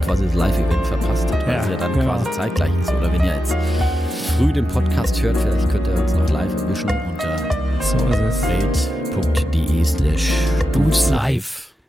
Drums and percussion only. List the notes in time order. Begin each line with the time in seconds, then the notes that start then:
0.09 kick, cross-stick, cabasa
0.39 cabasa
0.57 cabasa
0.71 kick, cabasa
1.02 cabasa
1.18 cabasa
1.32 kick, cabasa
1.63 cabasa
1.80 cabasa
1.94 kick, cabasa
2.25 cabasa
2.42 cabasa
2.56 kick, cross-stick, cabasa
2.87 cabasa
3.04 cabasa
3.18 kick, cabasa
3.49 cabasa
3.67 cabasa
3.80 kick, cabasa
4.11 cabasa
4.29 cabasa
4.42 kick, cabasa
4.73 cabasa
4.90 cabasa
5.04 kick, cross-stick, cabasa
5.35 cabasa
5.52 cabasa
5.65 kick, cabasa
5.97 cabasa
6.14 cabasa
6.27 kick, closed hi-hat, cabasa
6.58 cabasa
6.75 closed hi-hat, cabasa
6.89 kick, cross-stick, closed hi-hat, cabasa
7.20 cabasa
7.38 closed hi-hat, cabasa
7.51 kick, closed hi-hat, cabasa
7.82 cabasa
7.99 closed hi-hat, cabasa
8.13 kick, cross-stick, closed hi-hat, cabasa
8.44 cabasa
8.60 closed hi-hat, cabasa
8.74 kick, closed hi-hat, cabasa
9.05 cabasa
9.23 closed hi-hat, cabasa
9.37 kick, cross-stick, closed hi-hat, cabasa
9.68 cabasa
9.84 closed hi-hat, cabasa
9.98 kick, closed hi-hat, cabasa
10.16 cross-stick
10.30 cabasa
10.47 closed hi-hat, cabasa
10.60 kick, cross-stick, closed hi-hat, cabasa
10.92 cabasa
11.08 closed hi-hat, cabasa